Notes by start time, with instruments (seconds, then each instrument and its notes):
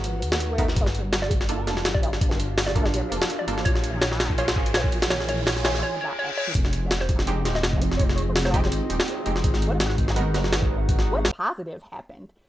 Already playing: detuned saw bass G#1, ambient pad D#4 F#4 G#4 B4 F#5
0.04 closed hi-hat
0.22 detuned saw bass D#2, closed hi-hat
0.32 snare
0.40 closed hi-hat
0.58 synth stab B3 D#4 F#4 A#4, kick, closed hi-hat
0.68 snare
0.76 detuned saw bass G1, kick, closed hi-hat, riser
0.86 snare
0.95 closed hi-hat
1.04 ambient pad D4 F4 G4 A#4 F5
1.13 snare, closed hi-hat
1.22 synth pluck D5, snare
1.31 kick, closed hi-hat
1.41 snare
1.49 synth stab A#3 D4 F4 A4, closed hi-hat
1.67 detuned saw bass F1, synth stab A#3 D4 F4 A4, snare, closed hi-hat
1.77 snare
1.85 detuned saw bass G1, snare, closed hi-hat
1.94 synth pluck D5, kick
2.03 closed hi-hat
2.13 snare
2.21 detuned saw bass G1, kick, closed hi-hat
2.31 snare
2.40 closed hi-hat
2.49 ambient pad D4 F4 G4 A#4 F5
2.58 snare, open hi-hat
2.67 synth pluck D5, snare
2.75 synth stab A#3 D4 F4 A4, kick, closed hi-hat
2.86 snare
2.93 detuned saw bass A#1, closed hi-hat
3.11 detuned saw bass F1, synth stab A#3 D4 F4 A4, closed hi-hat
3.22 snare
3.30 closed hi-hat
3.39 synth pluck D5
3.47 detuned saw bass G1, synth stab A#3 D4 F4 A4, closed hi-hat
3.58 snare
3.65 detuned saw bass A#1, synth pluck C#5, kick, closed hi-hat
3.75 snare
3.84 closed hi-hat
3.93 ambient pad F4 G#4 A#4 C#5 G#5
4.02 synth pluck C#5, snare, closed hi-hat
4.12 snare
4.20 snare, closed hi-hat
4.30 kick
4.38 synth stab C#4 F4 G#4 C5, synth pluck C#5, closed hi-hat
4.48 snare, closed hi-hat
4.56 detuned saw bass G#1, synth stab C#4 F4 G#4 C5, kick
4.66 closed hi-hat
4.74 detuned saw bass A#1, synth pluck C#5, snare, closed hi-hat
4.84 kick
4.92 closed hi-hat
5.02 snare, closed hi-hat
5.10 detuned saw bass A#1, synth pluck C#5, snare, closed hi-hat
5.20 snare
5.29 synth pluck C#5, closed hi-hat
5.47 synth pluck C#5, snare, open hi-hat
5.57 snare
5.64 synth stab C#4 F4 G#4 C5, synth pluck C#5, snare, closed hi-hat
5.75 snare
5.83 synth pluck C#5, reverse cymbal
6.01 synth pluck C#5
6.19 synth pluck C#5
6.38 synth pluck C#5
6.55 detuned saw bass F1, kick, closed hi-hat
6.65 snare
6.73 closed hi-hat
6.83 ambient pad C4 D#4 F4 G#4 D#5
6.91 snare, closed hi-hat
7.01 synth pluck C5, snare
7.09 kick, closed hi-hat
7.19 snare
7.27 synth stab G#3 C4 D#4 G4, closed hi-hat
7.45 detuned saw bass D#1, synth stab G#3 C4 D#4 G4, snare, closed hi-hat
7.55 synth pluck D#5, snare
7.63 detuned saw bass F1, snare, closed hi-hat
7.73 kick
7.82 closed hi-hat
7.91 snare
7.99 detuned saw bass F1, kick, closed hi-hat
8.09 snare
8.18 closed hi-hat
8.27 ambient pad C4 D#4 F4 G#4 D#5
8.36 snare, open hi-hat
8.45 synth pluck C5, snare
8.54 synth stab G#3 C4 D#4 G4, kick, closed hi-hat
8.64 snare
8.72 detuned saw bass G#1, closed hi-hat
8.90 detuned saw bass D#1, synth stab G#3 C4 D#4 G4, closed hi-hat
9.00 snare
9.08 closed hi-hat
9.26 detuned saw bass F1, synth stab G#3 C4 D#4 G4, closed hi-hat
9.36 snare
9.44 detuned saw bass G#1, kick, closed hi-hat
9.54 snare
9.62 closed hi-hat
9.72 ambient pad D#4 F#4 G#4 B4 F#5
9.80 snare, closed hi-hat
9.90 snare
9.98 kick, closed hi-hat
10.08 snare
10.16 synth stab B3 D#4 F#4 A#4, closed hi-hat
10.34 detuned saw bass F#1, synth stab B3 D#4 F#4 A#4, snare, closed hi-hat
10.44 snare
10.52 detuned saw bass G#1, snare, closed hi-hat
10.62 kick
10.89 detuned saw bass G#1, kick, closed hi-hat
10.99 snare
11.25 snare, open hi-hat